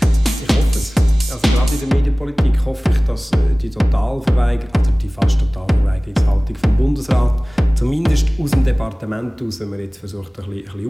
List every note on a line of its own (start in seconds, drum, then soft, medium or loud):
0.02 kick loud
0.02 closed hi-hat loud
0.02 ride medium
0.14 closed hi-hat soft
0.26 snare medium
0.26 open hi-hat loud
0.26 ride medium
0.38 closed hi-hat soft
0.49 kick loud
0.49 snare loud
0.49 closed hi-hat loud
0.49 ride medium
0.61 closed hi-hat soft
0.73 open hi-hat medium
0.73 ride medium
0.85 closed hi-hat soft
0.97 kick loud
0.97 closed hi-hat loud
0.97 ride medium
1.09 closed hi-hat soft
1.20 open hi-hat loud
1.20 ride medium
1.32 closed hi-hat soft
1.44 kick loud
1.44 snare loud
1.44 closed hi-hat medium
1.44 ride medium
1.56 closed hi-hat soft
1.68 open hi-hat medium
1.68 ride medium
1.79 closed hi-hat soft
1.91 kick loud
2.38 kick loud
2.86 kick loud
3.33 kick loud
3.80 kick loud
4.27 kick loud
4.75 kick loud
5.22 kick loud
5.69 kick loud
6.16 kick loud
6.64 kick loud
7.11 kick loud
7.58 kick loud
8.05 kick loud
8.53 kick loud